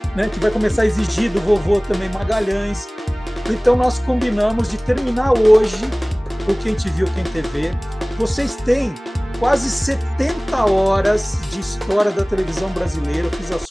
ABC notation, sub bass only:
X:1
M:4/4
L:1/16
Q:1/4=158
K:Fmix
V:1 name="Sub bass" clef=bass
F,,,8 C,,4 E,,,3 F,,, | F,,,8 F,,, z F,,,2 B,,, z3 | F,,,8 C,,4 E,,,3 F,,, | F,,,8 F,,,3 E,,,2 C,,3 |
G,,,8 D,,4 F,,,3 G,,, | G,,,8 G,,, z G,,,2 B,,, z3 | G,,,8 D,,4 F,,,3 G,,, | G,,,8 G,,, z G,,,2 B,,, z3 |
F,,,8 C,,4 E,,,3 F,,, |]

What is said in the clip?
né, que vai começar a exigir do vovô também Magalhães. Então, nós combinamos de terminar hoje o Quem Te Viu, Quem TV. Vocês têm quase 70 horas de história da televisão brasileira, eu fiz as